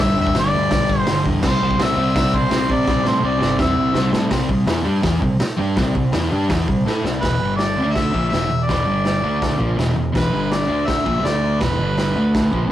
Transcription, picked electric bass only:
0.00 0.15 G1 medium
0.18 0.33 E2 medium
0.36 0.51 G1 medium
0.55 0.69 D2 medium
0.71 0.87 B1 loud
0.89 1.05 G1 medium
1.08 1.23 G1 medium
1.25 1.41 E2 medium
1.44 1.59 C2 medium
1.62 1.77 C2 medium
1.79 1.95 C2 medium
1.97 2.12 C2 medium
2.16 2.31 C2 loud
2.33 2.49 C2 loud
2.51 2.66 C2 loud
2.70 2.85 C3 medium
2.88 3.03 C2 loud
3.06 3.21 A2 medium
3.23 3.39 C2 loud
3.41 3.56 G1 medium
3.59 3.75 E2 loud
3.76 3.92 C2 loud
3.94 4.10 C2 medium
4.12 4.29 A2 medium
4.32 4.48 C2 medium
4.49 4.66 C2 medium
4.67 4.84 E2 medium
4.86 5.03 G2 medium
5.04 5.21 E2 medium
5.22 5.39 C2 medium
5.41 muted picked electric bass stroke soft
5.59 5.76 G2 medium
5.77 5.94 C2 medium
5.95 6.11 C2 medium
6.12 6.29 E2 medium
6.31 6.48 G2 medium
6.50 6.67 E2 medium
6.68 6.84 C2 medium
6.85 7.02 A2 medium
7.03 7.21 C2 medium
7.23 7.40 E1 medium
7.40 7.74 G1 medium
7.77 8.11 D2 medium
8.14 8.31 A#1 medium
8.33 8.49 E1 medium
8.50 8.67 E1 medium
8.69 8.86 E1 medium
8.87 9.21 G1 medium
9.24 9.58 D2 medium
9.61 9.77 A#1 medium
9.78 9.95 E1 medium
9.96 10.13 E1 medium
10.15 10.32 E1 medium
10.32 10.67 G1 medium
10.69 11.04 D2 medium
11.07 11.23 A#1 loud
11.23 11.58 D2 medium
11.62 11.78 E1 medium
11.79 12.13 G1 medium
12.15 12.50 D2 medium
12.53 12.70 A#1 medium

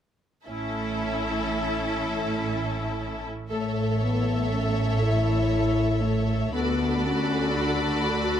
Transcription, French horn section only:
3.50 3.98 A3 soft
4.02 4.52 B3 soft
4.50 5.01 C#4 soft
5.02 6.01 E4 medium
6.02 6.53 A3 soft
6.53 7.03 B3 medium
7.05 7.56 C#4 medium
7.54 8.04 D4 medium
8.06 8.40 F#4 medium

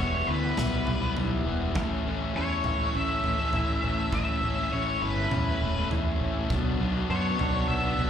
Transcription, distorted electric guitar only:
0.00 0.28 E3 medium
0.00 0.28 G3 medium
0.00 0.29 B3 medium
0.00 0.30 E4 loud
0.28 1.14 E3 medium
0.28 0.44 G3 medium
0.28 0.43 B3 medium
0.28 0.42 E4 medium
0.42 0.74 G3 medium
0.42 0.72 B3 medium
0.42 0.72 E4 medium
0.72 1.02 G3 medium
0.72 1.01 B3 medium
0.72 1.00 E4 medium
1.00 1.15 G3 soft
1.00 1.16 B3 medium
1.00 1.17 E4 medium
1.15 1.44 E3 medium
1.15 1.45 G3 medium
1.15 1.46 B3 medium
1.15 1.47 E4 medium
1.45 1.75 E3 medium
1.45 1.61 G3 medium
1.45 1.59 B3 medium
1.45 1.58 E4 medium
1.59 1.75 G3 medium
1.59 1.74 B3 medium
1.59 1.77 E4 medium
1.74 2.34 A2 medium
1.74 2.04 E3 medium
1.74 2.05 A3 medium
1.74 2.06 C#4 medium
1.74 2.07 E4 medium
2.04 2.34 E3 medium
2.04 2.21 A3 medium
2.04 2.20 C#4 medium
2.04 2.18 E4 medium
2.19 2.35 A3 medium
2.19 2.36 C#4 medium
2.19 2.36 E4 medium
2.34 3.53 A2 medium
2.34 2.62 E3 medium
2.34 2.63 A3 medium
2.34 2.64 C#4 loud
2.34 2.65 E4 loud
2.63 3.08 E3 medium
2.63 2.80 A3 medium
2.63 2.79 C#4 medium
2.63 2.77 E4 medium
2.78 3.09 A3 medium
2.78 3.08 C#4 medium
2.78 3.07 E4 medium
3.08 3.39 A3 medium
3.08 3.38 C#4 medium
3.08 3.37 E4 medium
3.38 3.53 A3 medium
3.38 3.54 C#4 medium
3.38 3.55 E4 medium
3.53 4.10 A2 medium
3.53 3.81 E3 medium
3.53 3.82 A3 loud
3.53 3.83 C#4 medium
3.53 3.84 E4 medium
3.82 4.11 E3 medium
3.82 3.99 A3 medium
3.82 3.98 C#4 medium
3.82 3.96 E4 medium
3.98 4.12 A3 medium
3.98 4.13 C#4 medium
3.98 4.13 E4 medium
4.12 4.71 A2 medium
4.12 4.40 E3 medium
4.12 4.41 A3 medium
4.12 4.42 C#4 loud
4.12 4.43 E4 loud
4.41 4.71 E3 medium
4.41 4.58 A3 medium
4.41 4.57 C#4 medium
4.41 4.55 E4 medium
4.56 4.72 A3 medium
4.56 4.73 C#4 medium
4.56 4.73 E4 medium
4.72 5.32 A2 medium
4.72 5.01 E3 medium
4.72 5.02 A3 medium
4.72 5.03 C#4 medium
4.72 5.04 E4 medium
5.02 5.47 E3 medium
5.02 5.19 A3 medium
5.02 5.18 C#4 medium
5.02 5.16 E4 medium
5.17 5.48 A3 medium
5.17 5.47 C#4 medium
5.17 5.45 E4 medium
5.46 5.78 A3 medium
5.46 5.77 C#4 medium
5.46 5.75 E4 medium
5.76 5.91 A3 medium
5.76 5.92 C#4 medium
5.76 5.92 E4 medium
5.91 6.48 A2 loud
5.91 6.20 E3 medium
5.91 6.21 A3 medium
5.91 6.22 C#4 medium
5.91 6.23 E4 medium
6.21 6.49 E3 medium
6.21 6.37 A3 medium
6.21 6.35 C#4 medium
6.21 6.33 E4 medium
6.35 6.50 A3 medium
6.35 6.49 C#4 medium
6.35 6.48 E4 medium
6.50 6.78 B2 medium
6.50 6.79 F#3 loud
6.50 6.81 B3 medium
6.50 6.81 D4 loud
6.79 7.09 B2 medium
6.79 6.96 F#3 medium
6.79 6.95 B3 medium
6.79 6.93 D4 medium
6.93 7.10 F#3 medium
6.93 7.11 B3 medium
6.93 7.11 D4 medium
7.09 7.39 B2 medium
7.09 7.40 F#3 medium
7.09 7.41 B3 medium
7.09 7.41 D4 medium
7.39 7.84 B2 medium
7.39 7.56 F#3 medium
7.39 7.55 B3 medium
7.39 7.53 D4 medium
7.55 7.85 F#3 medium
7.55 7.84 B3 medium
7.55 7.82 D4 medium
7.83 8.10 F#3 medium
7.83 8.10 B3 medium
7.83 8.10 D4 medium

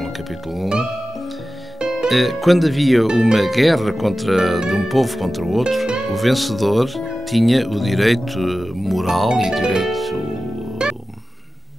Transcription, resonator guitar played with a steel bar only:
0.00 0.71 F5 medium
0.71 1.32 E5 medium
1.81 2.01 C5 medium
2.03 3.05 C#5 medium
3.09 3.29 A4 medium
3.31 4.38 C5 medium
4.38 4.60 D5 medium
4.62 5.21 D5 medium
5.66 5.88 C5 medium
5.89 7.12 C#5 loud
7.12 7.76 B4 loud
9.09 9.29 A5 medium
9.31 9.50 F#5 medium
9.43 9.47 E5 medium
9.52 9.65 D5 medium
9.64 9.71 B4 medium
9.75 10.35 A4 medium
10.81 10.90 D5 medium

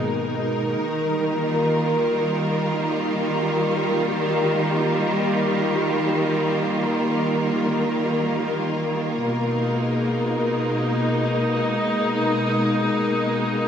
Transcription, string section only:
0.00 0.82 B2 medium
0.00 0.82 G#3 medium
0.00 0.81 A#3 medium
0.00 3.04 D#4 medium
0.00 13.67 A#4 medium
0.82 9.24 D#3 medium
1.07 9.25 G3 medium
1.11 13.67 A#3 medium
1.33 11.51 F4 medium
9.23 13.67 B2 medium
9.47 13.67 D#4 medium
9.66 13.67 G#3 medium

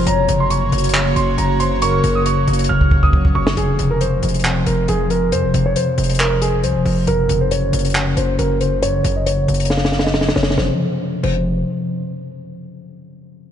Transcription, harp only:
0.00 0.12 F2 loud
0.00 0.12 C3 medium
0.00 0.12 G#3 medium
0.00 0.34 C4 medium
0.07 1.81 F#2 loud
0.28 1.59 C#3 medium
0.51 1.37 F#3 medium
0.72 1.16 A#3 medium
0.94 2.70 C#4 medium
1.16 2.47 A#3 medium
1.38 1.65 F#3 medium
1.60 2.02 C#3 medium
1.82 3.62 F#2 loud
2.04 3.34 C#3 medium
2.26 3.12 F#3 medium
2.47 2.91 A#3 loud
2.70 3.85 C#4 medium
2.92 6.13 A#3 medium
3.13 3.40 F#3 medium
3.35 3.62 C#3 medium
3.57 5.31 F2 medium
3.79 5.09 C3 medium
4.01 4.87 F3 medium
4.23 4.65 G#3 medium
4.45 6.19 C4 medium
4.67 5.96 G#3 medium
4.88 5.15 F3 medium
5.10 5.53 C3 medium
5.32 7.12 F2 medium
5.54 6.84 C3 medium
5.76 6.63 F3 medium
5.98 6.41 G#3 loud
6.20 7.35 C4 medium
6.42 7.12 G#3 medium
6.64 6.91 F3 medium
6.86 7.12 C3 medium
7.08 8.81 F#2 medium
7.29 8.59 C#3 medium
7.52 8.37 F#3 medium
7.73 8.16 A#3 medium
7.95 9.04 C#4 medium
8.17 9.26 A#3 medium
8.39 8.66 F#3 medium
8.61 9.03 C#3 medium
8.83 10.63 F#2 loud
9.04 10.35 C#3 medium
9.27 10.13 F#3 medium
9.48 9.91 A#3 medium
9.71 10.58 C#4 medium
9.92 10.58 A#3 medium
10.14 10.41 F#3 loud
10.36 10.63 C#3 medium
10.54 10.71 C3 medium
10.54 10.70 F3 medium
10.59 10.70 G#3 medium
10.59 10.70 C4 loud
11.22 11.44 C3 medium
11.22 11.44 F3 medium
11.22 11.44 G#3 medium
11.22 11.44 C4 medium

